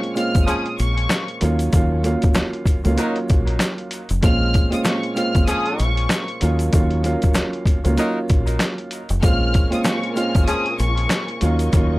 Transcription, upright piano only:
Already playing: A#2 G#3 C4 C#4 F4
0.14 A#2 G#3 C4 C#4 F4
1.41 D#2 F#3 A#3 C#4 F4
1.72 D#2 F#3 A#3 C#4 F4
2.03 D#2 F#3 A#3 C#4 F4
2.84 D#2 F#3 A#3 C#4 F4
2.96 D#2 F#3 A#3 C#4 F4
4.21 A#2 G#3 C4 C#4 F4
4.69 A#2 G#3 C4 C#4 F4
5.15 A#2 G#3 C4 C#4 F4
6.41 D#2 F#3 A#3 C#4 F4
6.73 D#2 F#3 A#3 C#4 F4
7.03 D#2 F#3 A#3 C#4 F4
7.84 D#2 F#3 A#3 C#4 F4
7.96 D#2 F#3 A#3 C#4 F4
9.21 A#2 G#3 C4 C#4 F4
9.69 A#2 G#3 C4 C#4 F4
10.14 A#2 G#3 C4 C#4 F4
11.41 D#2 F#3 A#3 C#4 F4
11.73 D#2 F#3 A#3 C#4 F4

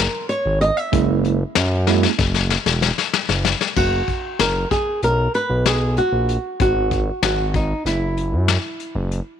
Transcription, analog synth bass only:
0.45 G#1
0.93 F#1
1.56 F#2
2.19 F#1
2.66 E1
3.29 F#1
3.76 F#1
4.40 F#1
5.03 B1
5.50 B1
6.12 A#1
6.60 G#1
7.22 G#1
7.85 F#1
8.32 F#2
8.95 F#1

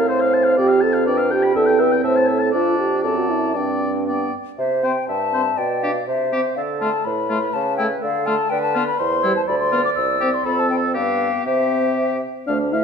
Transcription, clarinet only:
Already playing: C4
0.58 C4
1.07 D4
1.54 C4
2.53 D4
3.05 C4
3.55 C4
4.08 B3
4.58 C5
5.09 E5
5.57 D5
6.07 C5
6.57 A4
7.07 B4
8.03 A4
8.50 B4
8.99 C5
9.48 D5
10.45 A4
10.95 B4
11.46 C5
12.48 A3
12.73 A3

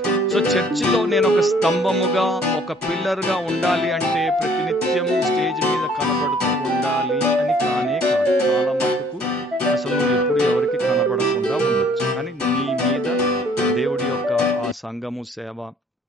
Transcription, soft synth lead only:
0.06 G4
0.32 A4
0.45 B4
0.71 D4
0.86 F4
1.11 A4
1.25 G#4
1.51 A4
1.66 B4
3.62 E5
4.04 G5
4.28 F5
4.44 F#5
4.70 A4
4.86 C5
5.10 E5
5.25 F#5
5.50 A5
5.64 C6
5.89 A5
6.04 B5
6.44 A5
6.69 G5
6.84 G#5
7.09 B4
7.24 D5
7.48 F5
7.62 F#5
7.85 E5
8.02 D5
8.26 C#5
8.42 C5
9.51 E5
9.65 D5
9.90 B4
10.29 A4
10.68 B4
10.83 C5
11.06 G4
11.45 A4
11.60 A#4
12.67 E5
12.82 D5
12.96 A4
13.06 B4
13.45 A4
13.86 B4
14.24 D5

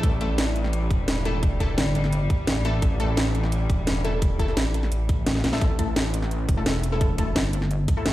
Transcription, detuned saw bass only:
0.03 A1
0.91 E1
2.82 A1
3.70 E1
4.57 A1
4.92 A1
5.61 A1
6.49 E1

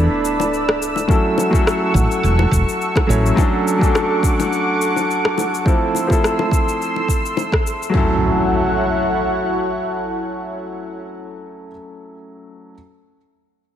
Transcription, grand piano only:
Already playing: A3 B3 D4 E4 B4
1.08 F#3 A3 C#4 E4 A4
1.50 F#3 A3 C#4 E4
1.56 A4
3.07 F#3 A3 C#4 E4 C#5
3.36 F#3 A3 C#4 D4 A4
3.79 F#3 A3 C#4 D4
3.84 A4
5.65 F3 A3 C4 E4 A4
6.07 F3 A3 C4
6.11 E4 A4
7.89 F#3 A3
7.94 C#4 E4 A4

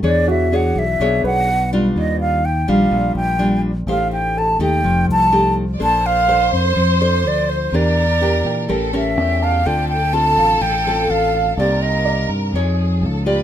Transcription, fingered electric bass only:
0.03 E2
0.76 B1
1.00 B1
1.24 B1
1.96 D#2
2.68 A#1
2.91 A#1
3.15 A#1
3.87 A1
4.59 D#2
4.83 F1
5.07 C2
5.81 A#1
6.53 F2
6.76 F2
7.24 D2
7.72 E2
8.44 A#2
8.70 A1
9.17 E2
9.66 D2
10.37 A1
10.61 A1
11.09 A1
11.57 C2
12.29 G2
12.53 F2
13.02 C#2

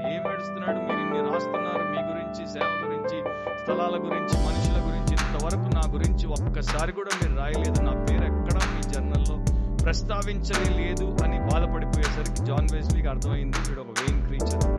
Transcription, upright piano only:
0.04 E5
0.25 D5
0.68 E5
0.89 D5
1.11 A4
1.33 C5
1.54 D5
1.75 D5
1.97 E5
2.61 D5
2.82 A4
3.04 C5
3.26 D5
3.47 D5
3.68 C5
4.11 D5

